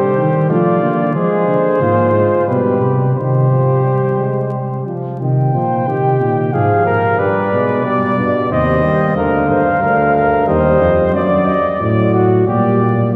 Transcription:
Already playing: tuba D3, trombone G3, flugelhorn G4, trumpet C5
0.18 tuba D#3
0.50 tuba F3, trombone A3, flugelhorn F4, trumpet D5
0.82 tuba D3, trombone A#3
1.15 tuba F3, trombone G#3, flugelhorn G#4, trumpet C5
1.48 tuba D3
1.81 tuba G#2, trombone A#3, flugelhorn F4
2.14 trombone G#3
2.48 tuba B2, trombone G3, flugelhorn G4, trumpet B4
2.81 tuba C3
3.15 tuba C3, trombone D#3, flugelhorn G4, trumpet C5
3.50 trombone F3
3.84 trombone G3
4.18 trombone G#3
4.52 trombone G3
4.86 trombone F3
5.20 tuba C3, trombone D#3, trumpet G5
5.54 tuba A#2, trombone F3, flugelhorn C5
5.87 tuba C3, trombone D#3, flugelhorn G4
6.20 tuba A#2, trombone D#3
6.53 tuba G#2, trombone F3, flugelhorn G#4, trumpet F5
6.86 tuba G#2, flugelhorn A#4
7.19 tuba G2, trombone G3, flugelhorn B4, trumpet D5
7.52 tuba B2, trombone G#3
7.85 tuba B2, trombone G3, flugelhorn D5
8.18 tuba G2, trombone B2
8.51 tuba D#2, trombone C3, trumpet C5, flugelhorn D#5
8.84 trombone G3
9.16 tuba D2, trombone D3, flugelhorn A#4, trumpet F5
9.49 tuba G2, flugelhorn C5
9.81 tuba D2, trombone D3, flugelhorn A#4
10.16 flugelhorn A#4
10.48 tuba D#2, trombone G3, flugelhorn C5, trumpet D#5
10.81 tuba F2
11.14 tuba F#2, trombone F#3, trumpet D5, flugelhorn D5
11.47 flugelhorn D#5
11.80 tuba A2, trombone F#3, flugelhorn D5
12.14 flugelhorn F#4
12.47 tuba A#2, trombone G3, flugelhorn G4, trumpet D5
12.81 flugelhorn D5

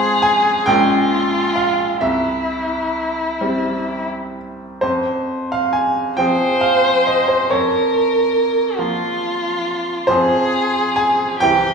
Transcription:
Already playing: grand piano F2 G#3 F4 C5, violin G#4
0.22 grand piano G#5
0.66 grand piano A#1 G#3 C#4 A#4 G5, violin F4
1.56 grand piano F5
2.01 grand piano C2 E5, violin E4
3.41 grand piano G3 C4 G4
4.81 grand piano F2 C5
5.52 grand piano F5
5.73 grand piano G#5
6.17 grand piano F3 C4 G#4 G5, violin C5
6.61 grand piano F5
7.07 grand piano D#5
7.28 grand piano C5
7.49 grand piano F2 C#5, violin A#4
8.78 grand piano F3 A#3 A#4, violin F4
10.07 grand piano F2 F3 C4 G#4 C5, violin G#4
10.96 grand piano G#5
11.40 grand piano C2 E3 C4 G4 G5, violin G4

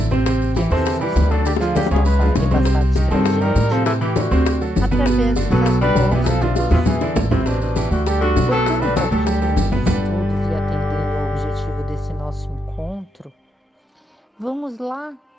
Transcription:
Already playing: upright bass A1
0.11 upright piano C3 C4 C5, high bongo, high conga, maracas
0.26 upright piano C3 C4 C5, high bongo, high conga, maracas
0.41 high bongo, high conga, maracas
0.56 upright piano E3 E4 G4, high bongo, high conga, maracas
0.71 upright bass E2, upright piano C3 C4 C5, tenor saxophone E3, trumpet A4, high bongo, maracas
0.86 high bongo, high conga, maracas
1.00 upright piano E3 E4 G4, tenor saxophone G3, trumpet B4, high conga, maracas
1.16 upright bass D2, high bongo, low bongo, high conga, maracas
1.31 upright piano D3 D4 D5, tenor saxophone F#3, trumpet A4, high bongo, maracas
1.46 tenor saxophone D3, trumpet G4, high bongo, high conga, maracas
1.56 tenor saxophone D3, high bongo
1.60 upright piano F3 F4 G#4, trumpet F4, high conga, maracas
1.75 tenor saxophone D3, trumpet G4, high bongo, high conga, maracas
1.86 high bongo
1.91 upright bass C#2, upright piano C#3 C#4 C#5, tenor saxophone F3, trumpet G#4, high conga, maracas
1.96 high bongo
2.05 tenor saxophone G#3, trumpet B4, low bongo, maracas
2.21 upright piano F3 F4 G#4, high conga, maracas
2.26 low bongo
2.35 upright bass C2, tenor saxophone G#3, trumpet C#5, low bongo, high conga, maracas
2.46 low bongo
2.51 upright piano C3 C4 C5, high conga, maracas
2.56 low bongo
2.65 upright piano C3 C4 C5, high bongo, maracas
2.81 high bongo, high conga, maracas
2.96 upright piano D#3 D#4 G4, high bongo, high conga, maracas
3.10 upright bass G2, upright piano C3 C4 C5, tenor saxophone D#3, trumpet A4, high bongo, maracas
3.26 high bongo, high conga, maracas
3.41 upright piano D#3 D#4 G4, tenor saxophone G3, trumpet A#4, high conga, maracas
3.55 upright bass A2, high bongo, low bongo, high conga, maracas
3.71 upright piano C3 C4 C5, tenor saxophone F3, trumpet A4, high bongo, maracas
3.86 tenor saxophone E3, trumpet A4, high bongo, high conga, maracas
4.01 upright piano E3 E4 G4, tenor saxophone E3, trumpet G4, high bongo, high conga, maracas
4.16 tenor saxophone D3, trumpet F#4, high bongo, high conga, maracas
4.31 upright bass D2, upright piano C3 C4 C5, high bongo, high conga, maracas
4.46 high bongo, high conga, maracas
4.61 upright piano F#3 F#4 A4, high conga, maracas
4.76 upright bass G1, high bongo, low bongo, high conga, maracas
4.91 upright piano B2 B3 B4, high bongo, high conga, maracas
5.06 upright piano B2 B3 B4, high bongo, high conga, maracas
5.21 high bongo, high conga, maracas
5.36 upright piano D3 D4 F#4, high bongo, high conga, maracas
5.50 upright bass B1, upright piano B2 B3 B4, tenor saxophone F#3, trumpet A4, high bongo, maracas
5.66 high bongo, maracas
5.81 upright piano D3 D4 F#4, tenor saxophone G3, trumpet B4, high conga, maracas
5.95 upright bass B1, high bongo, low bongo, high conga, maracas
6.11 upright piano B2 B3 B4, tenor saxophone E3, trumpet G4, high bongo, high conga, maracas
6.23 tenor saxophone E3, trumpet G#4, high bongo, high conga, maracas
6.27 tenor saxophone F3, trumpet A4
6.41 tenor saxophone C3, upright piano D3 D4 F4, trumpet F4, high bongo, high conga, maracas
6.56 tenor saxophone B2, trumpet F4, high bongo, maracas
6.71 upright bass E2, upright piano B2 B3 B4, tenor saxophone C3, trumpet F4, high bongo, low conga, maracas
6.86 tenor saxophone E3, trumpet G#4, low bongo, low conga, maracas
7.01 upright piano D3 D4 E4, low bongo, maracas
7.16 upright bass A1, low bongo, low conga, maracas
7.31 tenor saxophone C3, upright piano C3 C4 C5, trumpet E4, low bongo, low conga, maracas
7.46 tenor saxophone B2, upright piano C3 C4 C5, trumpet D4, high bongo, high conga, maracas
7.61 tenor saxophone B2, trumpet D4, high bongo, high conga, maracas
7.76 upright piano E3 E4 G4, high bongo, high conga, maracas
7.91 upright bass D2, tenor saxophone D3, trumpet F#4, high bongo, maracas
8.06 tenor saxophone D3, upright piano G3 G4 A4, trumpet G4, high bongo, high conga, maracas
8.20 tenor saxophone D3, upright piano G3 D4 A4, trumpet F#4, maracas
8.36 upright bass B1, high bongo, low bongo, high conga, maracas
8.51 upright piano B2 B3 B4, tenor saxophone F#3, trumpet A4, high bongo, maracas
8.66 high bongo, high conga, maracas
8.81 upright piano D3 D4 F#4, tenor saxophone G3, trumpet B4, high bongo, maracas
8.96 tenor saxophone F#3, trumpet A4, high bongo, high conga, maracas
9.11 upright bass D2, tenor saxophone F#3, upright piano G3 G4 A4, trumpet A4, high bongo, high conga, maracas
9.26 tenor saxophone D3, trumpet G4, high bongo, high conga, maracas
9.41 upright piano G3 G4 A4, high conga, maracas
9.56 upright bass G1, high bongo, low bongo, high conga, maracas
9.72 upright piano B2 B3 B4, high bongo, high conga, maracas
9.86 upright bass G1, tenor saxophone D3, upright piano G3 D4 G4 A4 B4 F#5, trumpet G4, low bongo, low conga, maracas

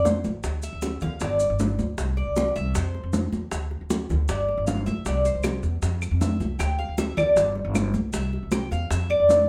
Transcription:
Already playing: upright bass F2
0.05 cuban tres C5, high bongo, low bongo, high conga, maracas
0.24 upright bass A1, high conga, maracas
0.44 upright bass D2, high bongo, high conga, maracas
0.63 cuban tres E5, high bongo, high conga, maracas
0.73 upright bass D2
0.82 high bongo, high conga, maracas
1.01 upright bass D2, cuban tres F5, high bongo, low conga, maracas
1.20 upright bass G1, cuban tres D5, high bongo, high conga, low conga, maracas
1.39 high bongo, high conga, maracas
1.50 upright bass G1
1.59 high bongo, low bongo, high conga, maracas
1.79 upright bass D2, high conga, maracas
1.98 upright bass C2, high bongo, high conga, maracas
2.17 cuban tres D5, high bongo, high conga
2.27 upright bass C2
2.36 high bongo, high conga, maracas
2.56 upright bass C2, cuban tres E5, high bongo, high conga, maracas
2.75 upright bass F2, cuban tres C5, high bongo, high conga, maracas
2.94 high bongo, high conga
3.03 upright bass F2
3.13 high bongo, low bongo, high conga, maracas
3.32 upright bass E2, high conga, maracas
3.51 upright bass D2, high bongo, high conga, maracas
3.71 high bongo, high conga
3.81 upright bass D2
3.90 high bongo, high conga, maracas
4.10 upright bass D2, high bongo, low conga, maracas
4.28 upright bass G1, cuban tres D5, high bongo, high conga, maracas
4.49 high bongo, high conga
4.57 upright bass G1
4.67 cuban tres F5, high bongo, low bongo, high conga, maracas
4.86 upright bass B1, cuban tres E5, high conga, maracas
5.05 upright bass C2, cuban tres D5, high bongo, high conga, maracas
5.25 cuban tres C5, high bongo, high conga, maracas
5.35 upright bass C2
5.43 high bongo, high conga, claves, maracas
5.63 upright bass E2, high bongo, high conga, maracas
5.82 upright bass F2, high bongo, high conga, maracas
6.02 high bongo, high conga, claves, maracas
6.11 upright bass F2
6.21 cuban tres E5, high bongo, low bongo, high conga, maracas
6.40 upright bass C2, high conga, maracas
6.59 upright bass D2, cuban tres G5, high bongo, high conga, claves, maracas
6.79 cuban tres F5, high bongo, high conga
6.88 upright bass D2
6.98 cuban tres E5, high bongo, high conga, maracas
7.17 upright bass D2, cuban tres D5, high bongo, low conga, claves, maracas
7.36 upright bass G1, high bongo, high conga, low conga, maracas
7.55 high bongo, high conga
7.65 upright bass G1
7.75 high bongo, low bongo, high conga, claves, maracas
7.94 upright bass B1, high conga, maracas
8.13 upright bass C2, cuban tres E5, high bongo, high conga, maracas
8.33 high bongo, high conga
8.43 upright bass C2
8.52 cuban tres G5, high bongo, high conga, claves, maracas
8.71 upright bass E2, cuban tres F5, high bongo, high conga, maracas
8.90 upright bass F2, cuban tres E5, high bongo, high conga, maracas
9.10 cuban tres D5, high bongo, high conga, claves
9.20 upright bass F2
9.29 high bongo, low bongo, high conga, maracas

